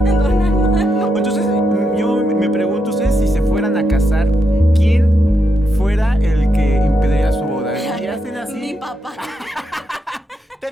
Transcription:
Already playing: G#1 G#3 D#4 A#4 B4 C#5 F#5
0.29 F#1
3.05 F#1
3.91 G#1
4.60 D#2
5.29 G#1 G#3
5.39 D#4
5.49 A#4
5.59 B4
5.69 C#5
5.80 F#5

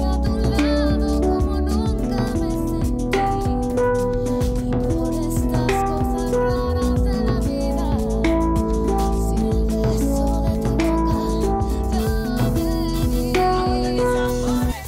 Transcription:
Already playing: B1 C#4
0.13 cabasa
0.26 A3, kick
0.44 low conga, cabasa
0.58 D4, finger snap, cabasa
0.76 cabasa
0.90 A3, kick
1.08 cabasa
1.22 F#4, cabasa
1.39 C#2, kick, cabasa
1.71 A3, cabasa
1.86 E1, kick, cabasa
2.03 B3, cabasa
2.18 low conga
2.35 E4, kick, cabasa
2.50 cabasa
2.67 cabasa
2.81 B3, kick
2.99 cabasa
3.13 G4, finger snap, cabasa
3.31 cabasa
3.45 D1 B3, kick
3.63 cabasa
3.77 B4, cabasa
3.95 cabasa
4.26 B3, cabasa
4.41 E1, kick, cabasa
4.58 B3, cabasa
4.73 low conga
4.90 E4, kick, cabasa
5.05 cabasa
5.22 cabasa
5.37 B3, kick
5.54 low conga, cabasa
5.69 G4, finger snap, cabasa
5.86 cabasa
6.00 B3, kick
6.18 cabasa
6.33 B4, cabasa
6.50 kick, cabasa
6.65 E2
6.82 B1 B3, cabasa
6.96 A1, kick, cabasa
7.14 A3, cabasa
7.28 low conga
7.46 C#4, kick, cabasa
7.61 cabasa
7.78 cabasa
7.92 A3, kick
8.10 cabasa
8.24 E4, finger snap, cabasa
8.41 cabasa
8.56 A3, kick
8.73 cabasa
8.88 G4, cabasa
9.05 cabasa
9.37 A3, cabasa
9.51 A1, kick, cabasa
9.69 A3, cabasa
9.84 low conga
10.01 C#4, cabasa
10.16 cabasa
10.33 cabasa
10.47 A3, kick
10.65 low conga, cabasa
10.79 E4, finger snap, cabasa
10.97 cabasa
11.11 A3, kick
11.29 cabasa
11.43 G4, cabasa
11.60 B1, kick, cabasa
11.92 A3, cabasa
12.07 F#1, kick, cabasa
12.25 B3, cabasa
12.39 low conga
12.56 E4, kick, cabasa
12.71 cabasa
12.88 cabasa
13.02 B3, kick
13.20 cabasa
13.35 F#4, finger snap, cabasa
13.52 cabasa
13.66 E1 B3, kick
13.84 cabasa
13.98 B4, cabasa
14.16 cabasa
14.47 B3, cabasa
14.62 F#1, kick, cabasa

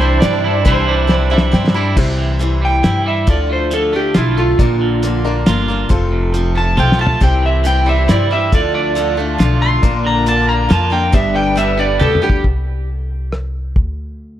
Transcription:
Already playing: C2 C3 E3 D4 E4 C5
0.00 G3 C4 D4 E4 G4 C5
0.20 G2 G3 C4 D4 D5, snare, closed hi-hat
0.25 G4
0.44 G3 D4 E4
0.65 C2 C3 E3 G3 C4 D4 E4 G4 C5, kick, closed hi-hat
0.87 C3 E3 G3 D4 E4
1.07 G3 C4 D4 G4, snare
1.30 G3 C4 D4 E4 G4 E5
1.38 snare
1.52 G2 G3 C4 D4 G4 G5, snare
1.68 snare
1.74 G3 C4 D4 E4 G4 B5
1.96 C2 C3 G3 C4 E4 G4 C5, kick, crash
2.18 E3
2.39 E3 G3 C4 E4 C5, closed hi-hat
2.62 G3 G5
2.83 G2 G3 C4 E4 C5, snare, closed hi-hat
3.06 G3 E5
3.27 D2 D3 F3 D4 F4 A4 D5, kick, closed hi-hat
3.49 A3 C5
3.71 D3 F3 D4 F4 A4, closed hi-hat
3.93 A3 D4 F4 G4 A4
4.14 B1 F3 D4 E4 F4, snare, closed hi-hat
4.19 A4
4.37 A3 D4 F4 A4
4.59 A#1 A#2 D3 F3 A#3 D4 F4 A#4 D5, kick, closed hi-hat
4.81 D3
5.03 D3 F3 A#3 D4 A#4, closed hi-hat
5.25 F3 A#3 D4 F4 A#4 D5
5.46 G1 F3 A#3 D4 F4 A#4, snare, closed hi-hat
5.68 F3 A#3 D4 A#4
5.89 F1 F2 F3 C4 F4 A4 C5, kick, closed hi-hat
6.12 C3
6.34 F3 C4 F4 A4, closed hi-hat
6.55 A3 C4 F4 A4 A5
6.77 B1 F3 C4 F4 A4 C5 G5, high tom
6.92 snare
6.99 A3 C4 F4 A4 A5
7.07 floor tom
7.20 C2 C3 G3 C4 E4 G4 C5 G5, kick, closed hi-hat
7.42 E3 E5
7.64 E3 G3 C4 E4 G4 G5, closed hi-hat
7.86 G3 C4 E4 G4 E5
8.08 G2 G3 C4 E4 G4 D5, snare, closed hi-hat
8.31 G3 C4 E4 G4 E5
8.52 D2 D3 F3 D4 F4 A4 D5, kick, closed hi-hat
8.74 A3 D5
8.95 D3 F3 D4 F4 A4, closed hi-hat
9.17 A3 D4 F4 A4
9.38 B1 F3 D4 F4 A4, snare, closed hi-hat
9.62 A3 C6
9.82 A#1 A#2 D3 F3 A#3 D4 F4 A#4 D5, kick, closed hi-hat
10.05 D3 A#5
10.26 D3 F3 A#3 D4 A#4 A5, closed hi-hat
10.49 A#3 A#5
10.69 F2 F3 A#3 D4 F4 A#4 A5, snare, closed hi-hat
10.90 F3 A#3 D4 A#4 G5
11.12 G1 G2 D3 G3 B3 D4 G4 B4 D5 E5, kick, closed hi-hat
11.34 D3 G5
11.56 G3 B3 D4 G4 E5, closed hi-hat
11.77 G3 B3 D4 G4 D5
11.99 D2 G3 B3 D4 G4 A4, high tom
12.15 mid tom
12.22 G3 B3 D4 G4
12.30 kick
12.44 C2, kick
13.32 cross-stick
13.76 D2, kick

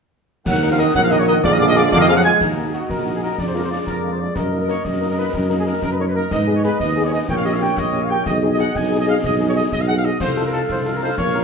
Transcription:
0.46 D#2 D#3 F#3 A#3 A#4 F#5 F#6, concert bass drum, snare, crash
0.62 A#3 D#4 A#4
0.71 F3 F5 F6
0.79 D#3 A#3 D#4 A#4 D#5 D#6
0.95 A#1 F#3 A#4 F#5 F#6, concert bass drum, snare
1.04 F3 F5 F6
1.11 D#3 A#3 D#4 A#4 D#5 D#6, snare
1.19 C#3 C#5 C#6
1.27 D#3 A#3 D#4 A#4 D#5 D#6, snare
1.43 A#1 D3 F3 G#3 G#4 D5 F5 D6, concert bass drum, snare
1.52 D#3 D#5 D#6
1.59 D3 A#3 F4 G#4 D5 D6
1.68 D#3 D#5 D#6
1.76 D3 A#3 F4 G#4 D5 D6, snare
1.92 F2 D3 G#4 D5 F5 D6, concert bass drum, snare
2.00 D#3 D#5 D#6
2.08 F3 A#3 F4 G#4 F5 F6
2.16 F#3 F#5 F#6
2.24 G#3 A#3 F4 G#4 G#5 G#6
2.40 D#2 F#4 A#4 D#5, concert bass drum, snare, crash
2.57 A#3 D#4 F#4
2.66 G#4
2.73 A#3 D#4 F#4, snare
2.90 A#1 A#4, concert bass drum, snare
3.06 A#3 D#4 F#4
3.15 G#4
3.22 A#3 D#4 F#4 A#4
3.38 F2 G#4 D5, concert bass drum, snare
3.47 C5
3.54 G#3 D4 F4 A#4
3.64 C5
3.71 G#3 D4 F4 D5
3.87 F2 A#4, concert bass drum, snare
4.04 G#3 D4 F4
4.12 C5
4.19 G#3 D4 F4 D5
4.36 F#2 A#4 D#5, concert bass drum, snare
4.53 A#3 D#4 A#4
4.61 A#4
4.69 A#3 D#4 A#4 C#5, snare
4.85 F#2 D#5, concert bass drum, snare
5.01 A#3 D#4 A#4
5.10 A#4
5.17 A#3 D#4 A#4 B4
5.34 F#2 A#4, concert bass drum, snare
5.50 A#3 D#4 A#4
5.58 G#4
5.66 A#3 D#4 A#4
5.82 F#2 A#4, concert bass drum, snare
5.92 B4
5.99 A#3 D#4 A#4 C#5
6.08 B4
6.15 A#3 D#4 A#4
6.31 G#2 B4 D#5, concert bass drum, snare, crash
6.47 B3 D#4 G#4
6.56 C#5
6.64 B3 D#4 G#4 B4, snare
6.80 D#2 D#5, concert bass drum, snare
6.96 B3 D#4 G#4
7.05 C#5
7.12 B3 D#4 G#4 D#5
7.28 A#1 A#4 C#5 G5, concert bass drum, snare
7.37 F5
7.44 A#3 C#4 G4 D#5
7.54 F5
7.61 A#3 C#4 G4 G5
7.77 A#1 D#5, concert bass drum, snare
7.93 A#3 C#4 G4
8.03 F5
8.10 A#3 C#4 G4 G5
8.26 B1 G#4 D#5, concert bass drum, snare
8.42 D#4 G#4
8.52 D#5
8.58 D#4 G#4 F#5, snare
8.75 B1 G#5, concert bass drum, snare
8.91 D#4 G#4
9.00 D#5
9.07 D#4 G#4 F5
9.23 B1 D#5, concert bass drum, snare
9.39 D#4 G#4
9.49 C#5
9.55 D#4 G#4 D#5
9.72 B1 D#5, concert bass drum, snare
9.81 F5
9.88 D#4 G#4 F#5
9.97 F5
10.04 D#4 G#4 D#5
10.20 C2 A4 C5 F5, concert bass drum, snare, crash
10.37 D#4 F4 A4
10.46 A#4
10.53 D#4 F4 A4, snare
10.69 C2 C5, concert bass drum, snare
10.86 D#4 F4 A4
10.95 A#4
11.03 D#4 F4 A4 C5
11.18 A#1 A#4 C#5, concert bass drum, snare
11.35 C#4 F4 A#4

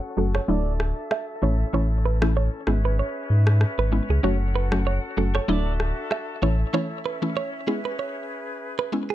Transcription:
Already playing: C#4 F#4 A4 F#5
0.17 F#1 F#3 A3 C#4 F#4 A4
0.35 C#5, cross-stick
0.48 D1 F#3 A3 D4 E4 D5 E5
0.80 cross-stick
1.11 E5, cross-stick
1.42 A1 E3 A3 C#4 E4 C#5
1.73 A1 E3 A3 C#4 E4 C#5
2.05 B4
2.22 E3 A3 C#4 E4, cross-stick
2.37 C#5
2.67 G#1 G#3 B3 C#4 E4 G#4 B4 E5, cross-stick
2.85 B4
2.99 C#5
3.30 G#2
3.47 cross-stick
3.61 cross-stick
3.78 G#1 B4
3.92 G#3 B3 C#4 E4
4.09 C#2 G#4
4.23 F#1 F#3 A3 C#4 F#4 A4 C#5 F#5
4.56 B4
4.72 F#3 A3 C#4 F#4, cross-stick
4.87 C#5
5.17 F#1 F#3 A3 C#4 F#4 A4
5.35 C#5, cross-stick
5.48 D1 F#3 A3 D4 E4 F#4 D5 E5
5.80 cross-stick
6.11 E5, cross-stick
6.42 A1 E3 A3 C#4 E4 C#5 E5
6.73 E3 A3 C#4 E4 C#5
7.06 B4
7.22 E3 A3 C#4 E4
7.37 C#5
7.67 G#3 B3 C#4 E4 G#4 B4
7.85 B4
7.99 C#5
8.79 B4
8.92 G#3 B3 C#4 E4
9.10 G#4

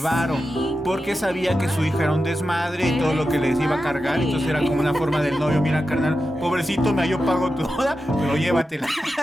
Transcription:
0.11 C2
0.55 E4 G4
1.49 G2
1.93 E4 G4
2.83 C2
3.26 D4 F4
4.17 C2
4.61 D4 F4
5.48 G1
5.91 C4 E4
6.78 C2
7.20 C4 E4
8.09 G1
8.51 B3 F4

